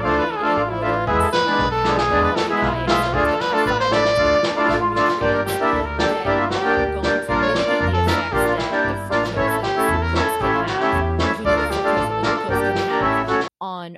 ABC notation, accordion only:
X:1
M:2/4
L:1/16
Q:1/4=116
K:none
V:1 name="Accordion"
[A,DF]2 z [A,DF] z2 [A,DE] z | [^G,B,E]2 z [G,B,D] z2 [G,B,D] z | [^G,B,D]2 z [G,B,E] z2 [G,B,E] z | [A,DF]2 z [A,DF] z2 [A,DE] z |
[A,DF]2 z [A,DF] z2 [A,DF] z | [_B,DG]2 z [B,DE] z2 [B,DG] z | [_B,DE]2 z [B,DG] z2 [B,DG] z | [_B,DF]2 z [B,DF] z2 [B,DE] z |
[_B,DF]2 z [B,DG] z2 [B,DF] z | [A,^CE]2 z [A,CE] z2 [A,CE] z | [A,^CE]2 z [A,CE] z2 [A,CE] z | [A,DF]2 z [A,DF] z2 [A,DF] z |
[_B,DG]2 z [B,D_B] [A,^CE]2 [A,C^F] z |]